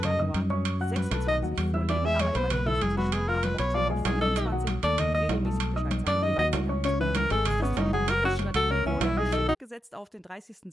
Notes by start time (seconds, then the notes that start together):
Already playing: F#2 A3 A4 A5
0.03 D#5, high conga, low conga, high timbale
0.19 D#4 D#5 D#6, high conga, low conga
0.34 F#2, high conga, high timbale
0.50 C#4 C#5 C#6, high conga
0.65 high conga, high timbale
0.81 F#4 F#5 F#6, high conga
0.96 B4, high conga, high timbale
1.11 B1 A3 A4 A5, high conga, high timbale
1.27 D#3 D#4 D#5, high conga
1.42 D#2 F#3 F#4 F#5, high conga
1.57 E2, high conga, high timbale
1.73 E4 E5 E6, high conga
1.89 E3 E4 D5 E5, high conga, high timbale
2.04 G#3 G#4 E5 G#5, high conga
2.19 C#5, high conga, high timbale
2.35 B1 B3 B4 C5 B5, high conga, high timbale
2.50 B4, high conga, low conga, high timbale
2.66 E4 A4 E5 E6, high conga, low conga
2.81 F1 G#4, high conga, high timbale
2.97 B3 F#4 B4 B5, high conga
3.12 G#4, high conga, high timbale
3.28 F4 A#4 F5 F6, high conga
3.43 B4, high conga, high timbale
3.58 B1 B3 B4 C#5 B5, high conga, high timbale
3.74 F3 F4 D5 F5, high conga
3.90 G#3 F4 G#4 G#5, high conga
4.05 B1 G#4, high conga, high timbale, low timbale
4.21 D#4 A4 D#5 D#6, high conga
4.36 D#3 D#4 D#5, high conga, high timbale
4.52 F#3 F#4 F#5, high conga
4.67 high conga, high timbale
4.83 D#2 A3 A4 D5 A5, high conga, high timbale
4.98 D#5, high conga, low conga, high timbale
5.14 D#4 D#5 D#6, high conga
5.29 B1, high conga, high timbale, low timbale
5.45 A3 A4 A5, high conga
5.60 high conga, high timbale
5.76 D#4 D#5 D#6, high conga
5.91 high conga, high timbale
6.06 F#2 A3 A4 D5 A5, high timbale
6.22 D#3 D#4 D#5, high conga
6.38 D#2 F#3 F#4 D#5 F#5, high conga
6.53 C#2, high conga, high timbale, low timbale
6.69 C#4 C#5 C#6
6.84 C#3 C#4 C#5, high conga, high timbale
7.00 E3 E4 B4 E5, high conga
7.15 A#4, high conga, high timbale
7.30 G#1 G#3 G#4 A4 G#5, high conga, high timbale
7.45 G#4, high conga, low conga, high timbale
7.62 B3 C#4 C#5 C#6, high conga
7.77 F#1 D#4, high conga, high timbale, low timbale
7.93 F#3 F#4 G#4 F#5, high conga
8.08 A#4, high conga, high timbale
8.24 C#4 F#4 C#5 C#6, high conga
8.39 high conga, high timbale
8.54 C#2 F#3 F#4 A4 F#5, high timbale
8.70 C#3 C#4 A#4 C#5, high conga
8.85 C#2 E3 C#4 E4 E5, high conga
9.01 B1 E4, high conga, high timbale, low timbale
9.17 D#4 G#4 D#5 D#6
9.32 D#3 D#4 A4 D#5, high conga, high timbale
9.48 F#3 D#4 F#4 F#5, high conga